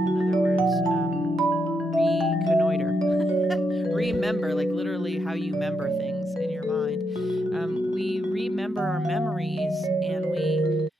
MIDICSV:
0, 0, Header, 1, 2, 480
1, 0, Start_track
1, 0, Key_signature, 2, "minor"
1, 0, Tempo, 533808
1, 539, Time_signature, 6, 3, 24, 8
1, 2464, Tempo, 557621
1, 5344, Tempo, 534759
1, 9664, End_track
2, 0, Start_track
2, 0, Title_t, "Marimba"
2, 0, Program_c, 0, 12
2, 0, Note_on_c, 0, 50, 90
2, 0, Note_on_c, 0, 54, 67
2, 0, Note_on_c, 0, 81, 127
2, 64, Note_on_c, 0, 66, 80
2, 143, Note_off_c, 0, 54, 0
2, 183, Note_on_c, 0, 54, 72
2, 254, Note_off_c, 0, 66, 0
2, 294, Note_off_c, 0, 81, 0
2, 298, Note_on_c, 0, 74, 112
2, 299, Note_on_c, 0, 64, 71
2, 373, Note_off_c, 0, 54, 0
2, 409, Note_on_c, 0, 54, 70
2, 490, Note_off_c, 0, 64, 0
2, 518, Note_off_c, 0, 50, 0
2, 526, Note_on_c, 0, 78, 118
2, 528, Note_off_c, 0, 74, 0
2, 533, Note_off_c, 0, 54, 0
2, 533, Note_on_c, 0, 47, 87
2, 652, Note_on_c, 0, 52, 68
2, 761, Note_off_c, 0, 78, 0
2, 767, Note_on_c, 0, 64, 73
2, 773, Note_on_c, 0, 81, 117
2, 846, Note_off_c, 0, 52, 0
2, 880, Note_on_c, 0, 52, 62
2, 963, Note_off_c, 0, 64, 0
2, 1013, Note_on_c, 0, 62, 73
2, 1079, Note_off_c, 0, 52, 0
2, 1119, Note_on_c, 0, 52, 63
2, 1206, Note_off_c, 0, 62, 0
2, 1233, Note_off_c, 0, 81, 0
2, 1246, Note_on_c, 0, 83, 122
2, 1248, Note_on_c, 0, 74, 77
2, 1319, Note_off_c, 0, 52, 0
2, 1368, Note_on_c, 0, 52, 63
2, 1443, Note_off_c, 0, 74, 0
2, 1498, Note_on_c, 0, 64, 72
2, 1563, Note_off_c, 0, 52, 0
2, 1618, Note_on_c, 0, 52, 67
2, 1688, Note_off_c, 0, 64, 0
2, 1711, Note_off_c, 0, 83, 0
2, 1733, Note_on_c, 0, 62, 65
2, 1740, Note_on_c, 0, 76, 103
2, 1808, Note_off_c, 0, 52, 0
2, 1862, Note_on_c, 0, 52, 61
2, 1926, Note_off_c, 0, 62, 0
2, 1937, Note_off_c, 0, 47, 0
2, 1968, Note_off_c, 0, 76, 0
2, 1972, Note_off_c, 0, 52, 0
2, 1982, Note_on_c, 0, 52, 80
2, 1984, Note_on_c, 0, 79, 111
2, 2089, Note_on_c, 0, 54, 64
2, 2213, Note_off_c, 0, 79, 0
2, 2217, Note_on_c, 0, 76, 105
2, 2220, Note_on_c, 0, 66, 66
2, 2289, Note_off_c, 0, 54, 0
2, 2346, Note_on_c, 0, 54, 58
2, 2415, Note_off_c, 0, 66, 0
2, 2463, Note_on_c, 0, 62, 62
2, 2537, Note_off_c, 0, 54, 0
2, 2585, Note_on_c, 0, 54, 61
2, 2652, Note_off_c, 0, 62, 0
2, 2680, Note_off_c, 0, 76, 0
2, 2699, Note_on_c, 0, 74, 100
2, 2702, Note_on_c, 0, 62, 65
2, 2773, Note_off_c, 0, 54, 0
2, 2817, Note_on_c, 0, 54, 53
2, 2891, Note_off_c, 0, 62, 0
2, 2928, Note_off_c, 0, 74, 0
2, 2937, Note_on_c, 0, 66, 62
2, 2939, Note_on_c, 0, 73, 96
2, 3009, Note_off_c, 0, 54, 0
2, 3064, Note_on_c, 0, 54, 55
2, 3130, Note_off_c, 0, 66, 0
2, 3183, Note_on_c, 0, 62, 59
2, 3255, Note_off_c, 0, 54, 0
2, 3297, Note_on_c, 0, 54, 54
2, 3375, Note_off_c, 0, 62, 0
2, 3391, Note_off_c, 0, 52, 0
2, 3403, Note_off_c, 0, 73, 0
2, 3417, Note_on_c, 0, 71, 78
2, 3420, Note_off_c, 0, 54, 0
2, 3424, Note_on_c, 0, 52, 66
2, 3473, Note_off_c, 0, 71, 0
2, 3473, Note_on_c, 0, 71, 64
2, 3531, Note_off_c, 0, 71, 0
2, 3531, Note_on_c, 0, 71, 69
2, 3536, Note_on_c, 0, 54, 54
2, 3593, Note_off_c, 0, 71, 0
2, 3593, Note_on_c, 0, 71, 59
2, 3662, Note_off_c, 0, 71, 0
2, 3662, Note_on_c, 0, 71, 69
2, 3674, Note_on_c, 0, 66, 55
2, 3714, Note_off_c, 0, 71, 0
2, 3714, Note_on_c, 0, 71, 66
2, 3735, Note_off_c, 0, 54, 0
2, 3776, Note_off_c, 0, 71, 0
2, 3776, Note_on_c, 0, 71, 70
2, 3787, Note_on_c, 0, 54, 50
2, 3833, Note_off_c, 0, 71, 0
2, 3833, Note_on_c, 0, 71, 60
2, 3865, Note_off_c, 0, 66, 0
2, 3886, Note_off_c, 0, 71, 0
2, 3886, Note_on_c, 0, 71, 70
2, 3912, Note_on_c, 0, 62, 57
2, 3936, Note_off_c, 0, 71, 0
2, 3936, Note_on_c, 0, 71, 60
2, 3983, Note_off_c, 0, 54, 0
2, 3996, Note_off_c, 0, 71, 0
2, 3996, Note_on_c, 0, 71, 64
2, 4041, Note_on_c, 0, 54, 50
2, 4053, Note_off_c, 0, 71, 0
2, 4053, Note_on_c, 0, 71, 66
2, 4106, Note_off_c, 0, 62, 0
2, 4121, Note_off_c, 0, 71, 0
2, 4153, Note_on_c, 0, 62, 59
2, 4231, Note_off_c, 0, 54, 0
2, 4283, Note_on_c, 0, 54, 51
2, 4347, Note_off_c, 0, 62, 0
2, 4404, Note_on_c, 0, 66, 55
2, 4473, Note_off_c, 0, 54, 0
2, 4521, Note_on_c, 0, 54, 50
2, 4594, Note_off_c, 0, 66, 0
2, 4640, Note_on_c, 0, 62, 50
2, 4712, Note_off_c, 0, 54, 0
2, 4765, Note_on_c, 0, 54, 50
2, 4829, Note_off_c, 0, 62, 0
2, 4842, Note_off_c, 0, 52, 0
2, 4868, Note_on_c, 0, 74, 86
2, 4873, Note_on_c, 0, 47, 63
2, 4879, Note_off_c, 0, 54, 0
2, 5096, Note_off_c, 0, 74, 0
2, 5112, Note_on_c, 0, 57, 51
2, 5114, Note_on_c, 0, 73, 81
2, 5338, Note_on_c, 0, 54, 50
2, 5490, Note_off_c, 0, 57, 0
2, 5569, Note_off_c, 0, 73, 0
2, 5591, Note_on_c, 0, 71, 84
2, 5592, Note_on_c, 0, 52, 47
2, 5728, Note_off_c, 0, 54, 0
2, 5821, Note_off_c, 0, 71, 0
2, 5829, Note_on_c, 0, 57, 50
2, 5831, Note_off_c, 0, 52, 0
2, 5831, Note_on_c, 0, 69, 78
2, 6071, Note_on_c, 0, 54, 50
2, 6215, Note_off_c, 0, 57, 0
2, 6274, Note_off_c, 0, 47, 0
2, 6293, Note_off_c, 0, 69, 0
2, 6306, Note_on_c, 0, 66, 76
2, 6308, Note_on_c, 0, 47, 64
2, 6312, Note_off_c, 0, 54, 0
2, 6371, Note_off_c, 0, 66, 0
2, 6371, Note_on_c, 0, 66, 58
2, 6433, Note_off_c, 0, 66, 0
2, 6433, Note_on_c, 0, 66, 68
2, 6504, Note_off_c, 0, 66, 0
2, 6504, Note_on_c, 0, 66, 60
2, 6550, Note_on_c, 0, 55, 46
2, 6579, Note_off_c, 0, 66, 0
2, 6579, Note_on_c, 0, 66, 62
2, 6651, Note_off_c, 0, 66, 0
2, 6651, Note_on_c, 0, 66, 62
2, 6708, Note_off_c, 0, 66, 0
2, 6708, Note_on_c, 0, 66, 64
2, 6778, Note_off_c, 0, 66, 0
2, 6778, Note_on_c, 0, 66, 62
2, 6792, Note_on_c, 0, 59, 50
2, 6849, Note_off_c, 0, 66, 0
2, 6849, Note_on_c, 0, 66, 69
2, 6921, Note_off_c, 0, 66, 0
2, 6921, Note_on_c, 0, 66, 60
2, 6937, Note_off_c, 0, 55, 0
2, 7001, Note_off_c, 0, 66, 0
2, 7001, Note_on_c, 0, 66, 64
2, 7036, Note_on_c, 0, 57, 46
2, 7070, Note_off_c, 0, 66, 0
2, 7070, Note_on_c, 0, 66, 62
2, 7141, Note_off_c, 0, 66, 0
2, 7141, Note_on_c, 0, 66, 63
2, 7178, Note_off_c, 0, 59, 0
2, 7208, Note_off_c, 0, 66, 0
2, 7208, Note_on_c, 0, 66, 60
2, 7276, Note_off_c, 0, 57, 0
2, 7277, Note_on_c, 0, 55, 52
2, 7279, Note_off_c, 0, 66, 0
2, 7279, Note_on_c, 0, 66, 68
2, 7351, Note_off_c, 0, 66, 0
2, 7351, Note_on_c, 0, 66, 59
2, 7419, Note_off_c, 0, 66, 0
2, 7419, Note_on_c, 0, 66, 65
2, 7478, Note_off_c, 0, 66, 0
2, 7507, Note_on_c, 0, 59, 51
2, 7660, Note_off_c, 0, 55, 0
2, 7717, Note_off_c, 0, 47, 0
2, 7750, Note_off_c, 0, 59, 0
2, 7750, Note_on_c, 0, 51, 66
2, 7757, Note_on_c, 0, 78, 89
2, 7983, Note_off_c, 0, 78, 0
2, 8004, Note_on_c, 0, 77, 85
2, 8006, Note_on_c, 0, 66, 54
2, 8248, Note_on_c, 0, 54, 53
2, 8381, Note_off_c, 0, 66, 0
2, 8457, Note_off_c, 0, 77, 0
2, 8475, Note_on_c, 0, 75, 90
2, 8479, Note_on_c, 0, 53, 48
2, 8622, Note_off_c, 0, 54, 0
2, 8703, Note_off_c, 0, 75, 0
2, 8710, Note_on_c, 0, 54, 52
2, 8710, Note_on_c, 0, 73, 87
2, 8714, Note_off_c, 0, 53, 0
2, 8938, Note_on_c, 0, 66, 53
2, 9054, Note_off_c, 0, 73, 0
2, 9067, Note_on_c, 0, 72, 77
2, 9092, Note_off_c, 0, 54, 0
2, 9150, Note_off_c, 0, 51, 0
2, 9182, Note_off_c, 0, 66, 0
2, 9185, Note_on_c, 0, 51, 70
2, 9187, Note_off_c, 0, 72, 0
2, 9190, Note_on_c, 0, 70, 84
2, 9251, Note_off_c, 0, 70, 0
2, 9251, Note_on_c, 0, 70, 70
2, 9310, Note_off_c, 0, 70, 0
2, 9310, Note_on_c, 0, 70, 69
2, 9378, Note_off_c, 0, 70, 0
2, 9378, Note_on_c, 0, 70, 68
2, 9428, Note_on_c, 0, 65, 53
2, 9445, Note_off_c, 0, 70, 0
2, 9445, Note_on_c, 0, 70, 75
2, 9507, Note_off_c, 0, 70, 0
2, 9507, Note_on_c, 0, 70, 63
2, 9572, Note_off_c, 0, 70, 0
2, 9572, Note_on_c, 0, 70, 70
2, 9664, Note_off_c, 0, 51, 0
2, 9664, Note_off_c, 0, 65, 0
2, 9664, Note_off_c, 0, 70, 0
2, 9664, End_track
0, 0, End_of_file